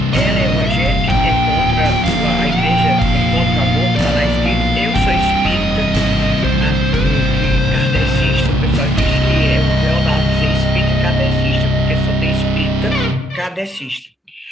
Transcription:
0.00 0.12 C2 medium
0.00 1.08 C2 loud
0.00 0.12 G2 medium
0.00 1.08 G2 loud
0.00 0.11 C3 medium
0.00 1.09 C3 loud
0.13 0.87 A#1 medium
0.13 1.07 C2 medium
0.13 1.08 G2 medium
0.13 1.08 C3 medium
0.13 0.63 D#5 loud
0.13 snare loud
0.13 crash medium
0.61 1.08 F5 loud
0.86 kick medium
1.09 1.47 A#1 loud
1.09 2.51 A#2 loud
1.09 2.51 F3 loud
1.09 2.51 A#3 loud
1.09 2.03 G5 loud
1.09 kick loud
1.09 crash medium
1.57 1.94 D1 loud
1.84 snare soft
2.04 2.79 D#1 loud
2.04 2.51 F5 medium
2.04 crash medium
2.08 snare loud
2.51 3.96 F3 medium
2.51 3.95 A#3 medium
2.51 2.98 G5 medium
2.56 3.97 A#2 medium
2.99 3.76 F1 loud
2.99 4.00 F5 medium
2.99 kick loud
2.99 crash medium
3.96 4.73 B1 loud
3.96 4.93 A#2 medium
3.96 4.94 F3 medium
3.96 4.48 D5 loud
3.96 crash medium
4.01 4.95 A#3 loud
4.01 snare loud
4.46 4.94 F5 medium
4.95 5.34 C1 medium
4.95 6.41 C2 loud
4.95 6.42 G2 loud
4.95 6.42 C3 loud
4.95 5.46 G5 loud
4.95 kick loud
4.95 crash medium
5.44 5.82 F1 medium
5.44 6.44 D#5 loud
5.94 6.32 G#1 medium
5.94 snare loud
5.94 crash medium
6.44 6.83 A#1 medium
6.44 7.94 C2 medium
6.44 7.93 G2 medium
6.44 7.92 C3 medium
6.44 6.93 C5 medium
6.94 7.71 G#1 loud
6.94 8.42 C5 medium
6.94 kick loud
6.94 crash medium
7.44 kick medium
7.95 8.73 A#1 loud
7.95 8.95 C2 medium
7.95 8.96 G2 medium
7.95 8.96 C3 loud
7.95 high tom medium
8.20 mid tom medium
8.46 mid tom loud
8.74 snare loud
8.98 13.05 C1 medium
8.98 13.08 C2 medium
8.98 13.10 G2 loud
8.98 13.12 C3 loud
8.98 13.05 D#5 medium
8.98 kick loud
8.98 ride bell medium

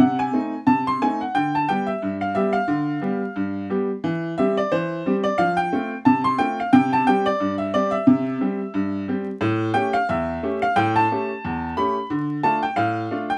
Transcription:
0.00 0.28 C3 medium
0.00 0.19 F#5 loud
0.19 0.58 G#5 loud
0.33 0.52 A3 medium
0.33 0.52 C4 medium
0.33 0.53 D#4 medium
0.67 0.96 C3 medium
0.67 0.86 A5 loud
0.87 1.02 C6 loud
1.02 1.20 A3 medium
1.02 1.21 C4 medium
1.02 1.21 D#4 medium
1.02 1.21 G#5 loud
1.21 1.35 F#5 medium
1.35 1.64 D3 medium
1.35 1.54 G5 loud
1.55 1.69 A5 loud
1.69 1.88 G3 medium
1.69 1.88 B3 medium
1.69 1.88 G4 medium
1.69 1.88 G5 loud
1.87 2.14 E5 loud
2.02 2.31 G2 medium
2.21 2.36 F5 medium
2.35 2.54 G3 medium
2.35 2.54 B3 medium
2.35 2.54 G4 medium
2.35 2.55 E5 loud
2.53 3.65 F5 loud
2.68 2.97 D3 loud
3.02 3.21 G3 medium
3.02 3.21 B3 medium
3.02 3.21 G4 medium
3.36 3.65 G2 medium
3.70 3.88 G3 medium
3.70 3.89 B3 medium
3.70 3.89 G4 medium
4.04 4.32 E3 loud
4.38 4.57 G3 medium
4.38 4.57 C4 medium
4.38 4.57 G4 medium
4.38 4.57 E5 loud
4.57 4.72 D5 loud
4.72 5.00 E3 loud
4.72 5.14 C5 loud
5.06 5.24 G3 medium
5.06 5.25 C4 medium
5.06 5.25 G4 medium
5.24 5.38 D5 loud
5.38 5.67 F3 loud
5.38 5.57 F5 loud
5.57 5.95 G5 loud
5.73 5.91 A3 medium
5.73 5.91 C4 medium
5.73 5.91 F4 medium
6.05 6.34 C3 medium
6.05 6.24 A5 loud
6.24 6.39 C6 loud
6.38 6.57 A3 medium
6.38 6.58 C4 medium
6.38 6.58 F4 medium
6.38 6.58 G5 loud
6.60 6.74 F5 medium
6.73 7.01 C3 loud
6.73 6.92 G5 loud
6.93 7.07 A5 loud
7.07 7.26 G3 medium
7.07 7.26 C4 medium
7.07 7.26 G4 medium
7.07 7.26 G5 loud
7.26 7.53 D5 loud
7.40 7.69 G2 medium
7.58 7.73 E5 loud
7.74 7.92 G3 medium
7.74 7.93 C4 medium
7.74 7.93 G4 medium
7.74 7.93 D5 loud
7.91 9.03 E5 loud
8.07 8.36 C3 loud
8.41 8.59 G3 medium
8.41 8.59 C4 medium
8.41 8.60 G4 medium
8.74 9.03 G2 loud
9.08 9.26 G3 medium
9.08 9.27 C4 medium
9.08 9.27 G4 medium
9.41 9.70 A2 loud
9.74 9.93 A3 medium
9.74 9.93 C#4 medium
9.74 9.94 G4 medium
9.74 9.93 G5 loud
9.93 10.08 F5 loud
10.09 10.38 E2 medium
10.09 10.59 E5 loud
10.43 10.61 A3 medium
10.43 10.62 C#4 medium
10.43 10.62 G4 medium
10.62 10.76 F5 loud
10.76 11.05 A2 loud
10.76 10.95 G5 loud
10.96 11.73 A5 loud
11.12 11.30 A3 medium
11.12 11.29 C#4 medium
11.12 11.30 G4 medium
11.45 11.72 E2 medium
11.77 11.96 A3 medium
11.77 11.96 C#4 medium
11.77 11.96 G4 medium
11.77 12.09 B5 loud
12.10 12.39 D3 loud
12.43 12.62 A3 medium
12.43 12.63 D4 medium
12.43 12.63 F4 medium
12.43 12.63 A5 loud
12.63 12.77 G5 loud
12.76 13.06 A2 medium
12.76 13.19 F5 loud
13.11 13.30 A3 medium
13.11 13.30 D4 medium
13.11 13.30 F4 medium
13.30 13.38 G5 loud

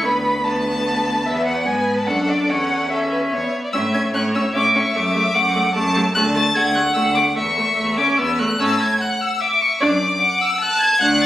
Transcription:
0.05 1.24 D2 medium
0.05 0.44 B3 medium
0.05 0.45 B4 medium
0.05 0.46 B5 medium
0.45 1.24 B3 medium
0.45 1.25 B4 medium
0.45 1.27 A5 medium
1.26 1.69 E2 medium
1.26 1.66 B3 medium
1.26 1.66 B4 medium
1.26 1.45 E5 medium
1.45 1.68 F#5 medium
1.67 2.09 G#2 medium
1.67 2.09 B3 medium
1.67 2.10 B4 medium
1.67 1.97 G#5 medium
1.98 2.08 A5 medium
2.07 2.48 F#2 medium
2.07 2.51 D4 medium
2.07 2.48 A4 medium
2.07 2.30 F#5 medium
2.29 2.51 D5 medium
2.48 3.30 E2 medium
2.48 2.90 C#4 medium
2.48 2.90 A4 medium
2.48 2.92 F#5 medium
2.91 3.35 C#4 soft
2.91 3.10 A4 medium
2.91 3.53 E5 medium
3.12 3.20 B4 medium
3.32 3.40 E2 medium
3.32 3.54 B3 medium
3.32 3.63 C#5 medium
3.64 3.73 D5 medium
3.73 4.09 A2 medium
3.73 3.82 C#4 medium
3.73 4.11 E5 medium
3.73 3.81 E6 medium
3.94 4.03 C#4 medium
3.94 4.02 G#6 medium
4.14 4.50 A2 medium
4.14 4.22 C#4 medium
4.14 4.55 C#5 medium
4.14 4.22 F#6 medium
4.35 4.43 C#4 medium
4.35 4.43 E6 medium
4.54 4.90 A2 medium
4.54 4.63 C#4 medium
4.54 5.36 E5 medium
4.54 4.75 D6 loud
4.75 4.83 C#4 medium
4.75 4.97 C#6 medium
4.94 5.30 F#2 medium
4.94 5.03 A3 medium
4.94 5.96 D6 loud
5.14 5.22 A3 medium
5.35 5.71 F#2 medium
5.35 5.43 A3 medium
5.35 5.74 F#5 medium
5.55 5.63 A3 medium
5.75 6.11 F#2 loud
5.75 5.83 A3 medium
5.75 6.14 A5 loud
5.96 6.04 A3 medium
6.15 6.51 D2 medium
6.15 6.24 A3 medium
6.15 6.57 A5 loud
6.15 6.23 F#6 loud
6.35 6.43 A3 medium
6.35 6.56 A6 loud
6.55 6.90 D2 medium
6.55 6.63 A3 medium
6.55 7.37 F#5 loud
6.55 6.77 G#6 loud
6.75 6.84 A3 medium
6.75 6.93 F#6 loud
6.94 7.31 D2 medium
6.94 7.04 A3 medium
6.94 7.02 E6 loud
7.15 7.24 A3 medium
7.15 7.23 D6 loud
7.36 7.72 E2 medium
7.36 7.44 A3 medium
7.36 8.38 E5 medium
7.36 7.97 C#6 loud
7.57 7.65 A3 medium
7.77 8.13 E2 medium
7.77 8.00 A3 medium
7.97 8.20 C#4 medium
7.97 8.18 D6 medium
8.18 8.54 E2 medium
8.18 8.41 B3 medium
8.18 8.40 E6 medium
8.39 8.59 A3 medium
8.39 8.61 F#6 medium
8.60 8.94 A2 medium
8.60 8.79 C#4 medium
8.60 8.98 A5 medium
8.60 8.82 E6 loud
8.80 9.03 G#6 loud
9.00 9.42 F#5 medium
9.00 9.22 F#6 medium
9.21 9.43 E6 medium
9.41 9.82 E5 medium
9.41 9.63 D6 loud
9.61 9.80 C#6 loud
9.81 10.14 F#2 medium
9.81 10.00 D4 medium
9.81 10.20 D5 medium
9.81 10.43 D6 loud
10.21 10.60 F#5 medium
10.41 10.63 E6 loud
10.61 11.00 A5 loud
10.61 10.80 F#6 loud
10.81 11.02 G#6 loud
11.00 11.25 D2 loud
11.00 11.25 D4 medium
11.00 11.25 F#5 loud
11.00 11.23 F#6 loud
11.22 11.25 A6 loud

